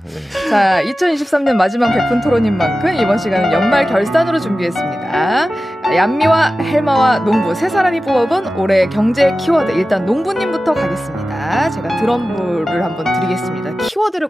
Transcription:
0.35 C#5
0.71 C#5
1.46 F5
1.85 C#2 F5
1.91 F#5
1.99 F5
2.25 G#2
2.61 C#3 F#5
2.99 F3 F5
3.35 G#3 F#5
3.44 F5
3.53 D5
3.62 F5
3.71 F3 E5
4.06 B2
4.41 F#3
4.75 D4 F#5
5.13 F#4 F#5
5.50 A4
5.84 F#4 A5
6.21 A2 A5
6.59 E3
6.95 A3 B5
7.33 C#4 A5
7.71 E4
8.08 C#4 G#5
8.45 F#2
8.82 C#3
9.21 F#3 F#5
9.59 A3 C#5
9.99 C#4
10.36 A3 B4
10.75 C#2 C#5
11.14 G#2
11.53 C#3 A5
11.90 F3 G#5
12.29 G#3
12.67 F3 F5
13.05 B2 F#5
13.42 F#3
13.79 A3 B4

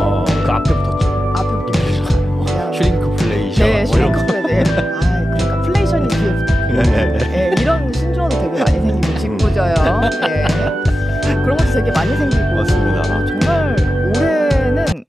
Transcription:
Already playing: G1 F#3 B3 D4 F#4 A4 D5 E6
0.27 G1 G2 D3 F#3 B3 D4 E6, snare, clap, closed hi-hat
0.64 F#1 F#3 B3 D4 E5 D6, kick, snare, closed hi-hat
0.99 G1 G2 D3 F#3 B3 D4 F#4 A4 D5, kick, closed hi-hat
1.37 F#3 B3 D4, closed hi-hat
1.60 B4
1.74 F#1 D3 F#3 B3 D4, snare, clap, closed hi-hat
2.10 F#1 F#3 B3 D4 B4, kick, closed hi-hat
2.46 D3 F#3 B3 D4 F#4 A4 D5, closed hi-hat
2.82 G1 F#3 B3 D4 B4, kick, clap, closed hi-hat
3.19 G2 D3 F#3 B3 D4, snare, clap, closed hi-hat
3.55 G1 F#3 B3 D4 E5, kick, snare, closed hi-hat
3.92 A1 A2 E3 G3 C4 E4 G4 A#4 E5 A6, kick, closed hi-hat
4.01 B4
4.28 G3 C4 E4, closed hi-hat
4.52 A1 D5
4.64 A2 E3 G3 C4 E4 D5 G6, snare, clap, closed hi-hat
5.01 A1 G3 C4 E4, kick, closed hi-hat
5.24 E5
5.37 G1 E3 G3 C4 E4 G4 B4 E6, closed hi-hat
5.74 A1 G3 C4 E4 D5 E6, kick, clap, closed hi-hat
6.10 A1 A2 E3 G3 C4 E4 G6, snare, clap, closed hi-hat
6.47 G1 G3 C4 E4 E5, kick, snare, closed hi-hat
6.83 D2 D3 A3 C4 E4 F#4 A4 D5 A6, kick, closed hi-hat
7.20 C4 F#4 A6, closed hi-hat
7.24 A3
7.43 C5
7.57 C2 D3 A3 C4 F#4, snare, clap, closed hi-hat
7.94 C2 A3 C4 F#4 B4, closed hi-hat
8.29 D3 A3 C4 E4 F#4 A4 D5, closed hi-hat
8.34 F#4
8.66 D2 A3 C4 F#4 C5, kick, clap, closed hi-hat
9.03 D3 A3 C4 F#4, snare, clap, closed hi-hat
9.39 F#1 C4 F#4 E5, kick, snare, closed hi-hat
9.44 A3
9.76 G1 G3 B3 D4 F#4 A4 E5 G6, kick, closed hi-hat
10.12 D4 F#4, closed hi-hat
10.16 B3
10.35 G1 D5
10.49 G3 B3 D4 F#4 D5 F#6, snare, clap, closed hi-hat
10.85 G1 B3 D4 F#4 G6, kick, closed hi-hat
11.09 E5
11.22 F#1 G3 B3 D4 F#4 A4, closed hi-hat
11.59 G1 B3 D4 F#4 D5, kick, clap, closed hi-hat
11.96 G1 G3 B3 D4 F#4, snare, clap, closed hi-hat
12.31 F#1 B3 D4 F#4 E5, kick, snare, closed hi-hat
12.68 G1 G3 B3 D4 F#4 A4 D5, kick, closed hi-hat
13.04 B3 D4 F#4, closed hi-hat
13.28 B4
13.40 F#1 G3 B3 D4 F#4, snare, clap, closed hi-hat
13.77 F#1 B3 D4 F#4 B4, kick, closed hi-hat
14.13 F#3 G3 B3 D4 F#4 A4 D5, closed hi-hat
14.51 G1 B3 D4 F#4 B4, kick, clap, closed hi-hat
14.88 G1 G3 B3, snare, clap, closed hi-hat

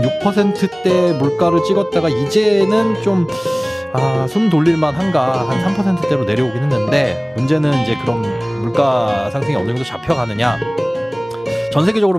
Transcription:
0.03 D#2 D#4
0.20 F#4
0.28 D#3
0.37 G#4 A#4
0.54 D#2 A#4
0.72 F#4
0.88 D#2 C5 D#5
1.07 A#4
1.13 A#1
1.24 A4
1.39 F2 C5
1.58 A4
1.65 F3
1.75 C5
1.92 F2 C4 A4
2.10 A4
2.26 F2 A4
2.44 A4
2.53 C2
2.61 A#4 C5
2.78 A#1 C#4
2.95 F4
3.28 A#1 A#4 C5
3.45 C5
3.54 A#1
3.63 F2 C#4
3.97 A#2 A#4
4.14 D#2 F#4
4.31 F#4
4.65 D#2 A#4
4.91 D#2
4.99 A#1 C#4
5.27 C5
5.34 F2 F4 A#4
5.50 A#1 C#4
5.68 F4
6.02 A#1 A#4 C5
6.27 A#1
6.36 F2 C#4
6.70 A#2 F4 C5
6.87 F1 D#5
7.04 D#4 C5
7.38 F1 F4
7.63 F1
7.72 C2 C4
7.89 D#2
8.06 C2 F4 A#4
8.23 A#1 C#4
8.41 F4
8.74 A#1 A#4 C5
8.91 C5
9.00 A#1
9.08 F2 C#4
9.42 A#2 A#4
9.59 D#2 F#4
9.76 F#4
10.10 D#2 A#4
10.36 D#2
10.44 A#1 C#4
10.62 A#4
10.77 D#3 F4 C5
10.95 A#1 C#4
11.12 F4 A#4
11.46 A#1 A#4 C#5
11.71 A#1
11.79 F2 C#5

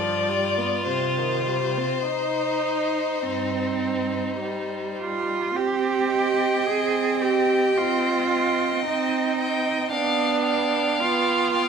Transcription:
Already playing: G2 F4 D5
0.00 F3
0.29 G3
0.58 B3
0.87 C3 C5
1.18 D#3
1.48 G3
1.78 C4
2.07 D#4
3.23 G2 C4
4.40 G3
5.00 F4
5.57 C4 G4
6.11 D#5 G5
6.66 C4 G#4
7.20 G4 D#5 G5
7.77 C4 F4
8.29 D#5 G5
8.87 C4 D#4
9.39 D#5 G5
9.91 B3 D4 F5 G5
10.43 F5 G5
10.99 B3 F4
11.53 F5 G5

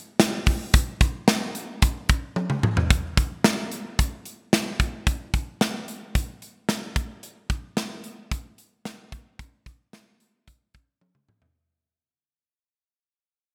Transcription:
0.20 snare, closed hi-hat
0.46 kick, open hi-hat
0.74 kick, closed hi-hat
1.01 kick, closed hi-hat
1.28 snare, closed hi-hat
1.55 closed hi-hat
1.82 kick, closed hi-hat
2.09 kick, closed hi-hat
2.36 high tom
2.50 mid tom
2.63 mid tom
2.77 floor tom
2.90 kick, closed hi-hat
3.17 kick, closed hi-hat
3.44 snare, closed hi-hat
3.71 closed hi-hat
3.99 kick, closed hi-hat
4.25 closed hi-hat
4.53 snare, closed hi-hat
4.80 kick, closed hi-hat
5.07 kick, closed hi-hat
5.34 kick, closed hi-hat
5.61 snare, closed hi-hat
5.88 closed hi-hat
6.15 kick, closed hi-hat
6.42 closed hi-hat
6.69 snare, closed hi-hat
6.96 kick, closed hi-hat
7.23 closed hi-hat
7.50 kick, closed hi-hat
7.77 snare, closed hi-hat
8.04 closed hi-hat
8.31 kick, closed hi-hat
8.58 closed hi-hat
8.85 snare, closed hi-hat
9.12 kick, closed hi-hat
9.39 kick, closed hi-hat
9.66 kick, closed hi-hat
9.93 snare, closed hi-hat
10.20 closed hi-hat
10.47 kick, closed hi-hat
10.74 kick, closed hi-hat
11.01 high tom
11.15 mid tom
11.29 mid tom
11.42 floor tom

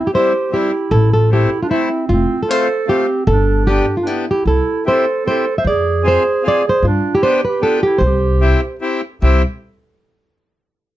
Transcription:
0.05 E4 G4
0.13 G3 C4 E4 G4 C5
0.51 G3 C4 E4 G4
0.91 A1 E4 A4
1.13 F4 A4
1.30 A3 C4 E4 G4
1.63 D4 F4
1.69 A3 C4 E4
2.09 F1 C4 F4
2.43 F4 A4
2.49 A3 C4 F4 A4 C5
2.87 A3 C4 F4 G4
3.27 G1 D4 A4
3.67 B3 D4 G4
3.71 D4
3.97 F4
4.02 B3 D4 G4
4.07 B3 E4
4.29 E4 G4
4.45 C2 E4 A4
4.86 C4 E4 G4 A4 C5
5.26 C4 E4 G4 A4 C5
5.58 C5 E5
5.65 F2 G#4 D5
6.03 C4 F4 G#4
6.08 G#4 C5
6.43 C4 F4 G#4
6.48 D5
6.67 G#4 C5
6.83 G2 F4
6.87 D4
7.15 E4 G4
7.21 B3 D4 G4 C5
7.45 G4 B4
7.61 B3 D4 G4 A4
7.65 F4
7.83 E4 G4
7.98 C2 C5
8.06 G4
8.41 C4 E4 G4
8.81 C4 E4 G4
9.22 C2 C4 E4 G4

